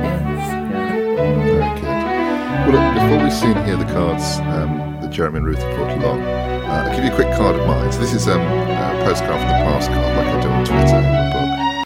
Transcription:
Already playing: double bass section D2, cello section D3, viola section B3
0.03 violin section E4
0.26 viola section A3, violin section F#4
0.38 violin section G4
0.49 violin section F#4
0.71 violin section F#4
0.94 violin section A4
1.16 double bass section D2, cello section D3, viola section G#3, violin section B4 E5
1.38 violin section A4
1.60 violin section G#4
1.83 violin section E4
2.05 viola section B3, violin section F#4
2.18 violin section E4
2.28 violin section D4
2.50 double bass section C#2, cello section C#3, violin section G5
2.73 violin section E4
2.96 double bass section A1, cello section A2, viola section A3, violin section F#4 D5
3.08 violin section G4
3.18 violin section F#4
3.41 double bass section A1, cello section A2, violin section E4 E5
3.54 violin section D4
3.65 violin section C#4
3.88 double bass section D2, cello section D3, viola section F#3, violin section D4 F#5
5.30 double bass section B1
5.53 viola section F#3 B3, violin section F#4 B4 C#5
5.76 double bass section B1, cello section F#4, violin section D5
5.88 violin section E5
5.99 viola section F#3 B3, violin section F#4 B4 D5
6.21 double bass section B1, cello section F#4, violin section D5
6.44 viola section F#3 B3, violin section F#4 B4 F#5
6.66 double bass section B1, viola section G3 B3, cello section E4, violin section E4 B4 G5
6.89 viola section G3 B3, violin section E4 B4 F#5
7.12 double bass section B1, violin section E5
7.34 viola section G3 B3, violin section E4 B4
7.57 double bass section B1, cello section G4, violin section D5
7.68 violin section C#5
7.79 viola section G3 B3, violin section E4 B4
8.01 double bass section A#1, cello section F#4
8.24 viola section F#3 C#4, violin section E4 F#4 B4
8.46 double bass section A#1, violin section C#5
8.58 violin section D5
8.68 viola section F#3 C#4, violin section E4 F#4 C#5
8.91 double bass section A#1, violin section C#5
9.13 viola section F#3 C#4, violin section E4 F#4 E5
9.35 double bass section B1, viola section F#3 B3, cello section D4, violin section D4 F#4 F#5
9.57 viola section F#3 B3, violin section D4 F#4 E5
9.80 double bass section B1, violin section D5
10.03 viola section F#3 B3, violin section D4 F#4
10.25 double bass section B1, cello section F#4, violin section C#5
10.37 violin section B4
10.47 viola section F#3 B3, violin section D4 F#4 A4
10.69 double bass section C#2, viola section F#3 A#3, violin section C#4 F#4 E5, cello section E4
11.14 cello section C#4, violin section F#5
11.60 violin section A#5

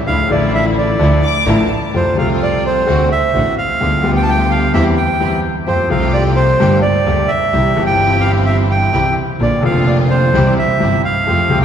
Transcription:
0.06 grand piano D2 D3 F3 A3 E4, double bass D2, string section F3 D4 E4, bandoneon F5
0.29 double bass A1, grand piano A1 A2 D3 F3 A3 E4, string section F3 D4 E4, bandoneon D5
0.55 bandoneon E5
0.78 bandoneon D5
0.99 double bass D2, grand piano D2 D3 F3 A3 E4, string section F3 D4 E4
1.24 violin section D6
1.46 grand piano A1 A2 D3 F3 A3 E4, double bass A1, string section F3 D4 E4, violin section A#5
1.59 violin section A5
1.94 double bass F2, grand piano F2 C3 F3 A3 F4, string section A3 C4 F4, bandoneon C5
2.15 double bass C2, grand piano C2 C3 F3 A3, string section A3 C4 F4, bandoneon F5
2.19 grand piano F4
2.42 bandoneon D5
2.66 bandoneon C5
2.87 grand piano D2 D3 A3 C4 F#4, double bass D2, string section C4 D4 F#4
3.12 bandoneon E5
3.34 grand piano A1 A2 D3 A3 C4 F#4, double bass A1, string section C4 D4 F#4
3.58 bandoneon F5
3.80 double bass D2, grand piano D2 D3 G3 B3 F4, string section B3 F4 G4
4.03 double bass D2, grand piano D2 D3 G3 B3 F4, string section B3 F4 G4
4.17 bandoneon G5
4.23 bandoneon A5
4.29 bandoneon G5
4.51 bandoneon F5
4.73 double bass E2, grand piano E2 E3 G3 C4 G4, string section C4 E4 G4, bandoneon E5
4.97 bandoneon G5
5.20 grand piano E2 E3 G3 C4 G4, double bass E2, string section C4 E4 G4
5.67 double bass F2, grand piano F2 F3 A3 C4 G4, string section A3 F4 G4, bandoneon C5
5.89 double bass C2, grand piano C2 C3 F3 A3 C4 G4, string section A3 F4 G4, bandoneon F5
6.13 bandoneon D5
6.36 bandoneon C5
6.59 double bass G1, grand piano G1 G2 D3 G3 A#3 G4, string section A#3 D4 G4
6.82 bandoneon D5
7.06 double bass D2, grand piano D2 D3 G3 A#3 G4, string section A#3 D4 G4
7.28 bandoneon E5
7.53 double bass C2, grand piano C2 C3 E3 G3 C4 G4, string section C4 E4 G4
7.75 double bass G1, grand piano G1 G2 E3 G3 C4, string section C4 E4 G4
7.79 grand piano G4
7.86 bandoneon G5
8.21 bandoneon F5
8.46 bandoneon E5
8.71 bandoneon G5
8.93 double bass C2, grand piano C2 C3 E3 G3 C4 G4, string section C4 E4 G4
9.40 double bass A#1, grand piano A#1 A#2 D3 F3 A#3 F4, string section A#3 D4 F4, bandoneon D5
9.61 grand piano F1 F2 D3 F3 A#3, double bass F1, string section A#3 D4 F4, bandoneon F5
9.65 grand piano F4
9.87 bandoneon D5
10.10 bandoneon C5
10.34 double bass C2, grand piano C2 C3 E3 G3 C4 G4, string section C4 E4 G4
10.59 bandoneon E5
10.80 grand piano G1 G2 E3 G3 C4 G4, double bass G1, string section C4 E4 G4
11.05 bandoneon F5
11.27 grand piano F2 F3 A3 C4 G4, double bass F2, string section A3 F4 G4
11.48 grand piano C2 C3 F3 A3 C4 G4, double bass C2, string section A3 F4 G4

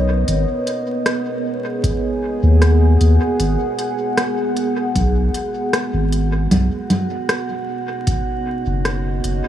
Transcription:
Already playing: sub bass B1, ambient pad B3 A#4 C#5 D#5
0.28 sub bass G#1, closed hi-hat
0.67 closed hi-hat
0.94 ambient pad G#4
1.06 cross-stick, closed hi-hat
1.84 ambient pad F#5, kick, closed hi-hat
2.43 sub bass D#2
2.62 cross-stick, closed hi-hat
3.01 sub bass D#2, closed hi-hat
3.39 sub bass G#1, closed hi-hat
3.79 closed hi-hat
4.17 cross-stick, closed hi-hat
4.57 closed hi-hat
4.95 sub bass B1, kick, closed hi-hat
5.34 closed hi-hat
5.73 cross-stick, closed hi-hat
5.94 sub bass G#1
6.12 closed hi-hat
6.51 sub bass B1, ambient pad B3, synth texture F#4, closed hi-hat, low conga
6.88 ambient pad C#5, closed hi-hat, low conga
7.15 ambient pad A#4 D#5
7.29 cross-stick, closed hi-hat
8.07 kick, closed hi-hat
8.66 sub bass F#1
8.85 cross-stick, closed hi-hat
9.24 sub bass F#1, closed hi-hat

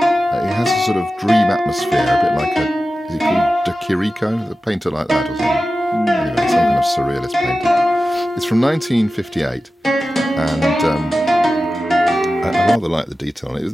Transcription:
0.01 resonator guitar played with a steel bar F4, oud F4
0.48 oud D#4 F4
0.66 oud F#4, resonator guitar played with a steel bar F#4
1.28 resonator guitar played with a steel bar F4, oud F4
1.78 oud F#4
1.92 resonator guitar played with a steel bar F4, oud F4
1.99 resonator guitar played with a steel bar D#4
2.06 oud F4, resonator guitar played with a steel bar F4
2.39 resonator guitar played with a steel bar F#4
2.56 resonator guitar played with a steel bar D#4, oud D#4
3.20 resonator guitar played with a steel bar F4, oud F4
5.10 oud D#4, resonator guitar played with a steel bar D#4
5.39 oud F4, resonator guitar played with a steel bar F4
6.07 resonator guitar played with a steel bar D#4
6.37 oud F4, resonator guitar played with a steel bar F4
6.42 resonator guitar played with a steel bar F#4
6.50 oud F4, resonator guitar played with a steel bar F4
7.34 resonator guitar played with a steel bar F#4
7.63 oud F4, resonator guitar played with a steel bar F4
7.70 oud D#4
7.77 oud F4
9.85 resonator guitar played with a steel bar C#4, oud C#4
10.01 resonator guitar played with a steel bar C4
10.16 cello F2, resonator guitar played with a steel bar C#4, oud C#4, riq
10.47 riq
10.62 resonator guitar played with a steel bar D#4, oud D#4
10.79 riq
10.96 riq
11.11 oud D#4, riq
11.27 resonator guitar played with a steel bar F4, oud F4, riq
11.44 resonator guitar played with a steel bar D#4, oud D#4
11.75 riq
11.90 resonator guitar played with a steel bar F4, riq
12.07 resonator guitar played with a steel bar G4, oud G4, riq
12.53 oud F4, resonator guitar played with a steel bar F4, riq
12.68 oud D#4, resonator guitar played with a steel bar D#4, riq

